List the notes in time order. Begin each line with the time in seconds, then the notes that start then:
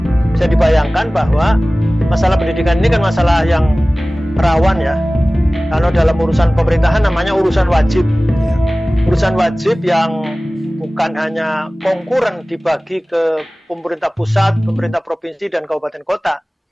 Already playing: A4
0.05 A1 A2 C4 E4 C5 A5, kick, closed hi-hat
0.25 A1 E3
0.35 cross-stick
0.44 A1 A3 E4, kick, closed hi-hat
0.64 A1 C4 D4, kick, closed hi-hat
0.84 C4 E4, clap, closed hi-hat
1.03 A2 C4, closed hi-hat
1.23 A1 E3 C4, kick, closed hi-hat
1.33 cross-stick
1.42 A1 A3, kick, closed hi-hat
1.62 A2 D4, closed hi-hat
1.72 A2
1.82 E3, open hi-hat
1.87 A1
2.01 A2 A3 E4, kick, cross-stick, closed hi-hat
2.21 C2 C4 E4, kick, closed hi-hat
2.40 E4, clap, closed hi-hat
2.60 A1 A2 F4, kick, closed hi-hat
2.70 clap
2.80 A2 E3 E4, kick, closed hi-hat
2.90 cross-stick
2.99 A3, closed hi-hat
3.19 D2 D3 F3 D4 D5 E5, kick, closed hi-hat
3.38 D2 F3
3.48 cross-stick
3.58 D2 A3 F4, kick, closed hi-hat
3.78 D2 D4, kick, closed hi-hat
3.97 C4 E4, clap, closed hi-hat
4.17 D3 D4, closed hi-hat
4.37 D3 F3 D4, kick, closed hi-hat
4.46 cross-stick
4.56 D2 A3, kick, closed hi-hat
4.76 D3 E4, closed hi-hat
4.95 F3, open hi-hat
5.15 D2 A3 F4, kick, closed hi-hat
5.22 closed hi-hat
5.28 closed hi-hat
5.34 D2 D4 F4, kick, closed hi-hat
5.54 E5, clap, closed hi-hat
5.74 D2 D3 G4, kick, closed hi-hat
5.84 clap
5.93 D2 F3 F4, kick, closed hi-hat
6.13 A3, closed hi-hat
6.23 closed hi-hat
6.33 A1 A2 C4 E4 A4 C5, kick, closed hi-hat
6.52 A1 E3
6.62 cross-stick
6.72 A1 A3 E4, kick, closed hi-hat
6.91 A1 C4 D4, kick, closed hi-hat
7.11 C4 E4, clap, closed hi-hat
7.31 A2 C4, closed hi-hat
7.50 A1 E3 C4, kick, closed hi-hat
7.60 cross-stick
7.70 A1 A3, kick, closed hi-hat
7.89 A2 D4, closed hi-hat
7.99 A2
8.09 E3, open hi-hat
8.14 A1
8.29 A2 A3 E4, kick, cross-stick, closed hi-hat
8.48 C2 C4 E4, kick, closed hi-hat
8.68 E4, clap, closed hi-hat
8.88 A1 A2 F4, kick, closed hi-hat
8.97 clap
9.07 A2 E3 E4, kick, closed hi-hat
9.17 cross-stick
9.27 A3, closed hi-hat
9.46 D3, closed hi-hat
9.66 F3, closed hi-hat
9.86 A3, closed hi-hat
9.90 closed hi-hat
9.95 closed hi-hat
10.00 closed hi-hat
10.05 D4, closed hi-hat
10.25 E4, clap, closed hi-hat
10.44 D3
10.64 F3, closed hi-hat
10.84 A3, closed hi-hat
11.03 closed hi-hat
11.23 open hi-hat
11.42 closed hi-hat
11.62 closed hi-hat
11.82 clap, closed hi-hat
12.01 closed hi-hat
12.21 closed hi-hat
12.41 closed hi-hat
12.60 closed hi-hat
12.80 closed hi-hat
12.99 closed hi-hat
13.04 closed hi-hat
13.09 closed hi-hat
13.14 closed hi-hat
13.19 closed hi-hat
13.38 clap, closed hi-hat
13.78 closed hi-hat
13.97 closed hi-hat
14.17 A2, closed hi-hat
14.37 E3, closed hi-hat, open hi-hat
14.46 closed hi-hat
14.56 A3, closed hi-hat
14.63 closed hi-hat
14.69 closed hi-hat
14.76 C4, closed hi-hat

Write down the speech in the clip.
Mhm. Bisa dibayangkan bahwa masalah pendidikan ini kan masalah yang rawan ya. Kalau dalam urusan pemerintahan namanya urusan wajib. Ya. Urusan wajib yang bukan hanya konkuren dibagi ke pemerintah pusat, pemerintah provinsi, dan kabupaten kota.